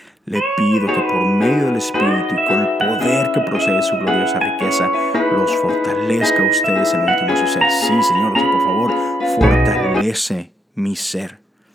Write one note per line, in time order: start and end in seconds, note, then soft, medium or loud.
0.35 0.88 C#5 medium
0.87 1.40 D#4 medium
0.87 1.41 F#4 medium
0.87 1.40 G#4 medium
0.87 1.94 B4 medium
0.87 1.42 B4 medium
1.41 1.94 D#4 medium
1.41 1.94 F#4 soft
1.41 1.94 G#4 soft
1.41 1.95 B4 medium
1.94 2.48 D#4 medium
1.94 2.48 F#4 medium
1.94 2.48 G#4 medium
1.94 2.50 B4 medium
1.94 2.39 D#5 medium
2.38 2.81 E5 medium
2.48 2.82 D#4 soft
2.48 2.81 F#4 medium
2.48 2.81 G#4 soft
2.48 2.80 B4 medium
2.81 3.00 D#4 soft
2.81 3.01 F#4 soft
2.81 3.01 B4 soft
2.81 3.01 F#5 medium
3.00 3.53 C#4 medium
3.00 3.55 E4 medium
3.00 3.54 G#4 medium
3.00 3.56 B4 medium
3.00 3.41 E5 medium
3.41 3.54 D#5 medium
3.54 4.06 C#4 soft
3.54 4.06 E4 medium
3.54 4.06 G#4 soft
3.54 4.07 B4 medium
3.54 3.95 E5 medium
3.95 4.07 D#5 medium
4.07 4.60 C#4 medium
4.07 4.62 E4 medium
4.07 4.60 G#4 medium
4.07 4.62 B4 medium
4.07 4.41 F#5 medium
4.41 4.62 G#5 medium
4.61 4.94 C#4 soft
4.61 4.93 E4 medium
4.61 4.94 G#4 soft
4.61 4.92 B4 medium
4.61 5.16 C#5 medium
4.93 5.14 C#4 soft
4.93 5.13 E4 soft
4.93 5.14 B4 soft
5.14 5.48 D#4 medium
5.14 5.48 E4 medium
5.14 5.48 G#4 medium
5.14 6.25 B4 medium
5.14 5.46 B4 medium
5.48 5.68 D#4 soft
5.48 5.68 E4 soft
5.48 5.68 B4 soft
5.68 6.21 D#4 soft
5.68 6.22 E4 medium
5.68 6.22 G#4 soft
5.68 6.23 B4 soft
6.21 6.75 D#4 medium
6.21 6.76 E4 medium
6.21 6.75 G#4 medium
6.21 6.77 B4 medium
6.21 6.66 D#5 medium
6.64 7.09 E5 medium
6.75 7.09 D#4 soft
6.75 7.08 E4 soft
6.75 7.08 G#4 soft
6.75 7.07 B4 soft
7.08 7.28 D#4 soft
7.08 7.29 E4 soft
7.08 7.28 B4 soft
7.08 7.29 F#5 medium
7.28 7.61 C#4 medium
7.28 7.62 F4 medium
7.28 7.61 G#4 medium
7.28 7.61 B4 medium
7.28 7.61 G#5 medium
7.61 7.81 C#4 soft
7.61 7.82 F4 soft
7.61 7.82 B4 soft
7.61 7.81 A#5 medium
7.81 8.35 C#4 medium
7.81 8.35 F4 soft
7.81 8.35 G#4 soft
7.81 8.36 B4 medium
7.81 7.92 A#5 medium
7.92 8.34 B5 medium
8.35 8.87 C#4 medium
8.35 8.88 F4 medium
8.35 8.87 G#4 medium
8.35 8.89 B4 medium
8.35 9.17 B5 medium
8.88 9.21 C#4 soft
8.88 9.20 F4 soft
8.88 9.21 G#4 soft
8.88 9.19 B4 medium
9.20 9.41 C#4 soft
9.20 9.41 F4 soft
9.20 9.41 B4 soft
9.41 9.62 B1 medium
9.41 9.75 D#4 medium
9.41 9.74 F#4 medium
9.41 9.74 G#4 medium
9.41 9.74 B4 medium
9.41 9.86 D#5 medium
9.75 9.94 D#4 soft
9.75 9.94 F#4 soft
9.75 9.95 B4 soft
9.86 9.96 C#5 medium
9.94 10.01 D#4 medium
9.94 10.01 F#4 medium
9.94 10.01 G#4 medium
9.94 10.01 B4 medium
9.94 10.01 F#5 medium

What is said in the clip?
Le pido que por medio del Espíritu y con el poder que procede su gloriosa riqueza, los fortalezca a ustedes en lo íntimo de su ser. Sí, Señor, o sea, por favor, fortalece mi ser.